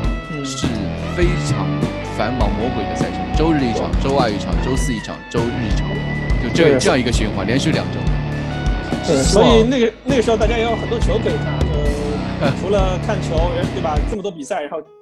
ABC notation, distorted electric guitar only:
X:1
M:4/4
L:1/8
Q:"Swing" 1/4=102
K:Bm
V:1 name="Distorted electric guitar" clef=bass
z2 E,,2 D,2 G,,2 | B,,,3 D,,2 B,,,2 E,, | z2 B,,, D,,2 B,,, D,,2 | B,,,3 D,,2 B,,,2 E,, |
z2 B,,, D,,2 B,,, D,,2 | B,,,3 D,,2 B,,,2 E,, |]